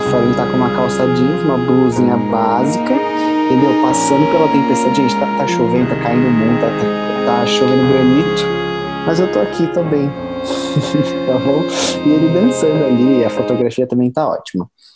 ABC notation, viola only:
X:1
M:6/8
L:1/8
Q:3/8=62
K:Bbdor
V:1 name="Viola"
F6 | E6 | F6 | E6 |
D3 D E F | D6 | E6 |]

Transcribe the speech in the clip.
fora. Ele tá com uma calça jeans, uma blusinha básica, entendeu? Passando pela tempestade. Gente, tá, tá chovendo, tá caindo o mundo, tá, tá, tá chovendo granito. Mas eu tô aqui, tô bem. tá bom? E ele dançando ali, a fotografia também tá ótima.